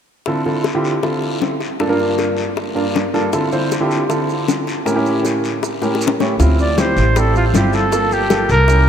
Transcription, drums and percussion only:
0.26 high bongo, long guiro
0.45 high bongo
0.64 high bongo, short guiro
0.84 short guiro
1.03 high bongo, long guiro
1.22 high bongo
1.41 high bongo, low bongo, short guiro
1.60 high bongo, short guiro
1.79 high bongo, long guiro
2.00 high bongo
2.18 high bongo, short guiro
2.37 short guiro
2.56 high bongo, long guiro
2.77 high bongo
2.95 high bongo, low bongo, short guiro
3.14 high bongo, short guiro
3.33 high bongo, long guiro, maracas
3.52 high bongo, maracas
3.71 high bongo, short guiro, maracas
3.91 short guiro, maracas
4.10 high bongo, long guiro, maracas
4.29 high bongo, maracas
4.48 high bongo, low bongo, short guiro, maracas
4.67 high bongo, short guiro, maracas
4.86 high bongo, long guiro, maracas
5.06 high bongo, maracas
5.25 high bongo, short guiro, maracas
5.44 short guiro, maracas
5.63 high bongo, long guiro, maracas
5.82 high bongo, maracas
5.95 high bongo
6.01 short guiro, maracas
6.07 low bongo
6.20 low bongo, short guiro, maracas
6.40 high bongo, high conga, long guiro, maracas
6.59 high bongo, high conga, maracas
6.78 high bongo, high conga, short guiro, maracas
6.97 high conga, short guiro, maracas
7.16 high bongo, high conga, long guiro, maracas
7.35 high bongo, high conga, maracas
7.54 high bongo, low bongo, high conga, short guiro, maracas
7.73 high bongo, high conga, short guiro, maracas
7.92 high bongo, high conga, long guiro, maracas
8.11 high bongo, high conga, maracas
8.30 high bongo, high conga, short guiro, maracas
8.49 high conga, short guiro, maracas
8.68 high bongo, high conga, long guiro, maracas

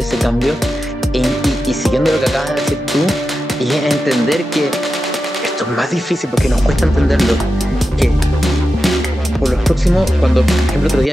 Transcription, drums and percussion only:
0.00 closed hi-hat
0.11 snare
0.21 kick, closed hi-hat
0.42 snare
0.62 kick, snare, closed hi-hat
0.83 closed hi-hat
1.03 kick, closed hi-hat
1.24 snare, open hi-hat
1.44 kick, snare, closed hi-hat
1.65 closed hi-hat
1.85 kick, closed hi-hat
2.06 snare
2.26 kick, snare, closed hi-hat
2.47 closed hi-hat
2.57 snare
2.67 kick, closed hi-hat
2.88 snare, open hi-hat
3.09 kick, snare, closed hi-hat
3.29 snare, closed hi-hat
3.50 kick, snare, closed hi-hat
3.70 snare
3.91 kick, snare, closed hi-hat
4.11 snare, closed hi-hat
4.32 kick, snare, closed hi-hat
4.52 snare, open hi-hat
4.73 kick, snare, closed hi-hat
4.83 snare
4.94 snare, closed hi-hat
5.04 snare
5.14 kick, snare, closed hi-hat
5.24 snare
5.35 snare
5.45 snare
6.37 kick, closed hi-hat, crash
6.58 closed hi-hat
6.78 closed hi-hat
7.20 finger snap, snare, closed hi-hat
7.30 finger snap
7.40 closed hi-hat
7.61 closed hi-hat
7.81 kick, open hi-hat
8.02 kick, closed hi-hat
8.22 finger snap, closed hi-hat
8.43 snare, closed hi-hat
8.84 snare, closed hi-hat
9.04 finger snap, closed hi-hat
9.25 closed hi-hat
9.35 kick
9.46 open hi-hat
9.66 kick, closed hi-hat
9.87 closed hi-hat
10.07 closed hi-hat
10.48 finger snap, snare, closed hi-hat
10.59 finger snap
10.69 closed hi-hat
10.89 closed hi-hat

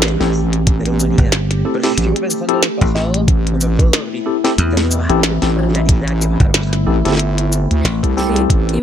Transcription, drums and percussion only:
0.02 snare, closed hi-hat
0.08 closed hi-hat
0.21 snare
0.53 closed hi-hat
0.67 kick, closed hi-hat
0.86 closed hi-hat
1.00 shaker
1.18 kick, closed hi-hat
1.32 snare, closed hi-hat
1.51 snare, closed hi-hat
1.83 snare, closed hi-hat
1.98 closed hi-hat
2.16 closed hi-hat
2.30 shaker
2.49 closed hi-hat
2.63 snare, closed hi-hat
2.81 kick, closed hi-hat
2.96 snare
3.14 closed hi-hat
3.28 kick, closed hi-hat
3.47 closed hi-hat
3.61 shaker
3.79 kick, closed hi-hat
3.93 snare, closed hi-hat
4.45 snare, closed hi-hat
4.58 closed hi-hat
4.77 snare, closed hi-hat
4.91 shaker
5.10 closed hi-hat
5.23 snare, closed hi-hat
5.42 snare, closed hi-hat
5.75 closed hi-hat
5.89 kick, closed hi-hat
6.08 closed hi-hat
6.22 shaker
6.40 kick, closed hi-hat
6.54 snare, closed hi-hat
6.73 snare, closed hi-hat
7.05 snare, closed hi-hat
7.08 snare
7.12 snare
7.15 snare
7.17 snare, closed hi-hat
7.38 closed hi-hat
7.52 shaker
7.71 closed hi-hat
7.85 snare, closed hi-hat
8.03 kick, closed hi-hat
8.18 snare
8.36 closed hi-hat
8.50 kick, closed hi-hat
8.69 closed hi-hat

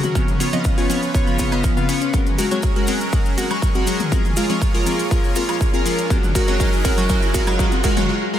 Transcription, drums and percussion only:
0.03 closed hi-hat, mid tom, maracas
0.15 kick, closed hi-hat, high conga, maracas
0.28 closed hi-hat, mid tom, maracas
0.40 open hi-hat, maracas
0.53 closed hi-hat, high conga, maracas
0.64 kick, closed hi-hat, maracas
0.78 open hi-hat, maracas
0.90 open hi-hat, high conga, maracas
1.03 closed hi-hat, maracas
1.14 kick, closed hi-hat, maracas
1.27 closed hi-hat, maracas
1.39 kick, open hi-hat, high conga, maracas
1.52 closed hi-hat, high woodblock, maracas
1.64 kick, closed hi-hat, maracas
1.77 closed hi-hat, high conga, maracas
1.89 open hi-hat, maracas
2.01 closed hi-hat, maracas
2.14 kick, closed hi-hat, high conga, maracas
2.26 closed hi-hat, mid tom, maracas
2.38 open hi-hat, maracas
2.51 closed hi-hat, high conga, maracas
2.63 kick, closed hi-hat, maracas
2.76 closed hi-hat, maracas
2.87 open hi-hat, high conga, maracas
3.01 closed hi-hat, maracas
3.13 kick, closed hi-hat, maracas
3.26 closed hi-hat, maracas
3.38 open hi-hat, high conga, maracas
3.50 closed hi-hat, high woodblock, maracas
3.62 kick, closed hi-hat, maracas
3.75 closed hi-hat, high conga, maracas
3.87 open hi-hat, maracas
4.00 closed hi-hat, mid tom, maracas
4.12 kick, closed hi-hat, high conga, maracas
4.25 closed hi-hat, mid tom, maracas
4.37 open hi-hat, maracas
4.50 closed hi-hat, high conga, maracas
4.62 kick, closed hi-hat, maracas
4.75 open hi-hat, maracas
4.86 open hi-hat, high conga, maracas
4.99 closed hi-hat, maracas
5.11 kick, closed hi-hat, maracas
5.24 closed hi-hat, maracas
5.36 open hi-hat, high conga, maracas
5.49 closed hi-hat, high woodblock, maracas
5.61 kick, closed hi-hat, maracas
5.74 closed hi-hat, high conga, maracas
5.86 open hi-hat, maracas
5.98 closed hi-hat, maracas
6.10 kick, closed hi-hat, high conga, maracas
6.23 closed hi-hat, mid tom, maracas
6.35 kick, open hi-hat, maracas
6.48 closed hi-hat, high conga, maracas
6.60 kick, closed hi-hat, maracas
6.73 closed hi-hat, maracas
6.85 kick, open hi-hat, high conga, maracas
6.98 closed hi-hat, maracas
7.09 kick, closed hi-hat, maracas
7.22 closed hi-hat, maracas
7.34 kick, open hi-hat, high conga, maracas
7.47 closed hi-hat, high woodblock, maracas
7.59 kick, closed hi-hat, maracas
7.72 closed hi-hat, high conga, maracas
7.84 kick, open hi-hat, maracas
7.97 closed hi-hat, mid tom, maracas

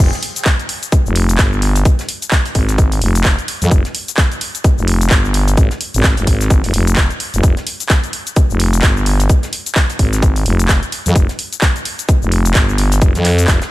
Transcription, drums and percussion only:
0.13 snare, closed hi-hat, shaker
0.23 open hi-hat, shaker
0.36 closed hi-hat, shaker
0.45 kick, snare, clap, closed hi-hat, shaker
0.59 closed hi-hat, shaker
0.69 open hi-hat, shaker
0.83 closed hi-hat, shaker
0.92 kick, closed hi-hat, shaker
1.06 shaker
1.16 open hi-hat, shaker
1.29 closed hi-hat, shaker
1.38 kick, snare, clap, closed hi-hat, shaker
1.53 shaker
1.62 snare, open hi-hat, shaker
1.75 closed hi-hat, shaker
1.85 kick, closed hi-hat, shaker
1.99 snare, closed hi-hat, shaker
2.08 open hi-hat, shaker
2.22 closed hi-hat, shaker
2.31 kick, snare, clap, closed hi-hat, shaker
2.46 closed hi-hat, shaker
2.54 kick, open hi-hat, shaker
2.68 snare, closed hi-hat, shaker
2.78 kick, closed hi-hat, shaker
2.92 open hi-hat, shaker
3.02 open hi-hat, shaker
3.15 closed hi-hat, shaker
3.24 kick, snare, clap, closed hi-hat, shaker
3.39 closed hi-hat, shaker
3.48 open hi-hat
3.62 closed hi-hat, shaker
3.71 kick, closed hi-hat, shaker
3.85 snare, closed hi-hat, shaker
3.94 open hi-hat, shaker
4.08 closed hi-hat, shaker
4.17 kick, snare, clap, closed hi-hat, shaker
4.32 closed hi-hat, shaker
4.41 open hi-hat
4.55 closed hi-hat, shaker
4.64 kick, closed hi-hat, shaker
4.78 shaker
4.88 open hi-hat
5.01 closed hi-hat, shaker
5.10 kick, snare, clap, closed hi-hat, shaker
5.25 shaker
5.33 snare, open hi-hat, shaker
5.48 closed hi-hat, shaker
5.57 kick, closed hi-hat, shaker
5.70 snare, closed hi-hat, shaker
5.81 open hi-hat
5.94 closed hi-hat, shaker
6.03 kick, snare, clap, closed hi-hat, shaker
6.17 closed hi-hat, shaker
6.27 kick, open hi-hat
6.41 snare, closed hi-hat, shaker
6.50 kick, closed hi-hat, shaker
6.63 snare, open hi-hat, shaker
6.74 open hi-hat
6.87 closed hi-hat, shaker
6.96 kick, snare, clap, closed hi-hat, shaker
7.11 closed hi-hat, shaker
7.20 open hi-hat
7.34 closed hi-hat, shaker
7.43 kick, closed hi-hat, shaker
7.57 snare, closed hi-hat, shaker
7.67 open hi-hat
7.80 closed hi-hat, shaker
7.89 kick, snare, clap, closed hi-hat, shaker
8.04 closed hi-hat, shaker
8.13 open hi-hat, shaker
8.27 closed hi-hat, shaker
8.36 kick, closed hi-hat, shaker
8.50 shaker
8.60 open hi-hat
8.73 closed hi-hat, shaker
8.82 kick, snare, clap, closed hi-hat, shaker
8.97 shaker
9.05 snare, open hi-hat, shaker
9.20 closed hi-hat, shaker
9.29 kick, closed hi-hat, shaker
9.43 snare, closed hi-hat, shaker
9.53 open hi-hat, shaker
9.66 closed hi-hat, shaker
9.75 kick, snare, clap, closed hi-hat, shaker
9.90 closed hi-hat, shaker
9.99 kick, open hi-hat
10.13 snare, closed hi-hat, shaker
10.22 kick, closed hi-hat, shaker
10.36 open hi-hat, shaker
10.46 open hi-hat, shaker
10.59 closed hi-hat, shaker
10.69 kick, snare, clap, closed hi-hat, shaker
10.83 closed hi-hat, shaker
10.92 open hi-hat
11.06 closed hi-hat, shaker
11.16 kick, closed hi-hat, shaker
11.29 snare, closed hi-hat, shaker
11.39 open hi-hat
11.53 closed hi-hat, shaker
11.62 kick, snare, clap, closed hi-hat, shaker
11.76 closed hi-hat, shaker
11.85 open hi-hat, shaker
11.99 closed hi-hat, shaker
12.08 kick, closed hi-hat, shaker
12.22 shaker
12.32 open hi-hat, shaker
12.45 closed hi-hat, shaker
12.55 kick, snare, clap, closed hi-hat, shaker
12.69 shaker
12.78 snare, open hi-hat
12.92 closed hi-hat, shaker
13.01 kick, closed hi-hat, shaker
13.15 snare, closed hi-hat, shaker
13.24 snare, clap, open hi-hat, shaker
13.38 closed hi-hat, shaker
13.48 kick, clap, closed hi-hat, shaker
13.61 snare, closed hi-hat, shaker

